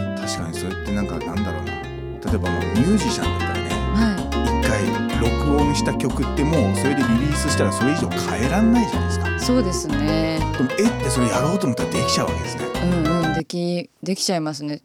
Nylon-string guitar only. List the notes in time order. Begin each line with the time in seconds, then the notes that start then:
0.06 G3 C4 E4
0.21 G3 C4 E4
0.38 F3
0.53 F4 G4 G#4
0.70 G4 G#4
0.86 C3
1.01 F4 G4 G#4
1.16 F4 G4 G#4
1.33 F3
1.48 F4 G4 G#4
1.64 F4 G4 G#4
1.81 C3
1.97 F4 G4 G#4
2.13 F4 G4 G#4
2.28 F3
2.45 C4 F4 G#4
2.61 C4 F4 G#4
2.77 C3
2.93 C4 F4 G#4
3.08 C4 F4 G#4
3.25 F3
3.40 C4 F4 G#4
3.56 C4 F4 G#4
3.71 C3
3.86 C4 F4 G#4
4.03 C4 F4 G#4
4.18 C#3
4.34 A#3 C#4 F4
4.50 A#3 C#4
4.66 G#3
4.82 A#3 C#4 F4
4.98 A#3 C#4 F4
5.13 C#3
5.29 A#3 C#4 F4
5.45 A#3 C#4 F4
5.61 G#3
5.76 A#3 C#4 F4
5.92 A#3 C#4 F4
6.09 C3
6.25 G3 C4 F4
6.40 G3 C4 F4
6.57 G3
6.72 G3 C4 F4
6.87 G3 C4 F4
7.03 C3
7.19 G3 C4 E4
7.33 G3 C4 E4
7.51 G3
7.67 G3 C4 E4
7.83 G3 C4 E4
7.98 F3
8.14 F4 G4 G#4
8.31 F4 G4 G#4
8.45 C3
8.61 F4 G4 G#4
8.78 F4 G4 G#4
8.94 F3
9.09 F4 G4 G#4
9.25 F4 G4 G#4
9.40 C3
9.57 F4 G4 G#4
9.73 F4 G4 G#4
9.90 G#3
10.07 G#4 A#4 C5
10.22 G#4 A#4 C5
10.39 D#3
10.54 G#4 A#4 C5
10.72 G#4 A#4 C5
10.87 B3
11.03 A4 B4 D#5
11.19 A4 B4 D#5
11.35 F#3
11.50 A4 B4 D#5
11.65 A4 B4 D#5
11.80 E3
11.96 E4 F#4 B4
12.12 E4 F#4 B4
12.28 B2
12.44 E4 F#4 B4
12.59 E4 F#4 B4
12.74 C3
12.89 C4 E4 G4
13.04 C4 E4 G4
13.22 G3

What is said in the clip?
確かにそれってなんかなんだろうな。例えばまあミュージシャンだったらね、はい一回録音した曲ってもうそれでリリースしたらそれ以上変えらんないじゃないですか。そうですね。でも絵ってそれやろうと思ったらできちゃうわけですね。うんうんできできちゃいますね。